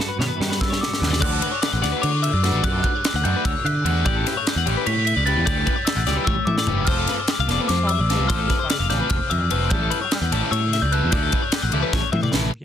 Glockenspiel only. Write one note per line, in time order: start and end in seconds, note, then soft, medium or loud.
0.61 0.82 E6 medium
0.81 1.19 D6 medium
1.22 1.79 F#6 medium
2.02 2.23 D6 medium
2.23 2.65 E6 loud
2.64 2.82 F#6 loud
2.83 3.21 F#6 medium
3.24 3.45 G6 medium
3.45 3.66 E6 loud
3.65 4.07 F#6 loud
4.05 4.62 G6 loud
4.87 5.04 B6 loud
5.05 5.25 B6 loud
5.26 5.35 A6 loud
5.46 5.84 G6 loud
5.85 6.24 E6 medium
6.25 6.45 E6 loud
6.45 6.84 D6 medium
6.85 7.43 F6 loud
7.68 7.90 D6 loud
7.87 8.30 E6 loud
8.27 8.37 F6 loud
8.48 8.91 F6 medium
8.90 9.11 G6 medium
9.10 9.31 F6 loud
9.30 9.68 E6 medium
9.70 10.47 G6 loud
10.51 10.83 E6 medium
10.82 10.93 G6 medium
10.92 11.11 F#6 medium
11.11 12.30 G6 medium